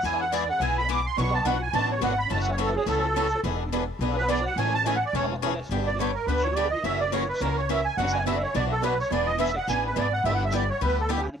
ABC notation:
X:1
M:4/4
L:1/8
Q:"Swing" 1/4=212
K:Emix
V:1 name="Accordion"
g f d f g b d' =c' | c' a f g a c f b | (3a f c A G A4 | z4 z B d f |
g a (3g f d c z3 | z d c _B =B c d ^d | e d c B ^A c e g | f g e c d A B c |
d ^d e f g B =d f | (3e f e d c B A =G z |]
V:2 name="Steel-string acoustic guitar"
z8 | [B,,F,B,DFB] z [B,,F,B,DFB] z [B,,F,B,DFB] z [B,,F,B,DFB] z | [F,CEA] z [F,CEA] z [F,CEA] z [F,CEA] z | [E,B,DGB] z [E,B,DGB] z [E,B,DGB] z [E,B,DGB] z |
[E,G,CEA] z [E,G,CEA] z [E,G,CEA] z [E,G,CEA] z | [D,=G,B,D=G] z [D,G,B,DG] z [D,G,B,DG] z [D,G,B,DG] z | [F,CE^A] z [F,CEA] z [F,CEA] z [F,CEA] z | [F,B,DFB] z [F,B,DFB] z [F,B,DFB] z [F,B,DFB] z |
[E,B,DGB] z [E,B,DGB] z [E,B,DGB] z [E,B,DGB] z | [=G,B,E=G] z [G,B,EG] z [G,B,EG] z [G,B,EG] z |]
V:3 name="Steel-string acoustic guitar"
[E,G,B,EG] z [E,G,B,EG] z [E,G,B,EG] z [E,G,B,EG] z | [B,,F,B,DF] z [B,,F,B,DF] z [B,,F,B,DF] z [B,,F,B,DF] z | [C,E,A,CF] z [C,E,A,CF] z [C,E,A,CF] z [C,E,A,CF] z | [E,B,DG] z [E,B,DG] z [E,B,DG] z [E,B,DG] z |
[C,E,A,CG] z [C,E,A,CG] z [C,E,A,CG] z [C,E,A,CG] z | [D,=G,B,D=G] z [D,G,B,DG] z [D,G,B,DG] z [D,G,B,DG] z | [C,E,^A,CF] z [C,E,A,CF] z [C,E,A,CF] z [C,E,A,CF] z | [B,,F,B,DF] z [B,,F,B,DF] z [B,,F,B,DF] z [B,,F,B,DF] z |
[E,B,DG] z [E,B,DG] z [E,B,DG] z [E,B,DG] z | [=G,B,E=G] z [G,B,EG] z [G,B,EG] z [G,B,EG] z |]
V:4 name="Upright bass" clef=bass
E,,4 B,,,4 | B,,,2 B,,,2 A,,,2 G,,,2 | F,,,4 C,,4 | E,,,4 B,,,4 |
A,,,4 E,,,4 | =G,,,4 D,,4 | F,,,4 C,,4 | F,,,4 B,,,4 |
E,,,4 A,,,2 G,,,2 | =G,,,4 D,,4 |]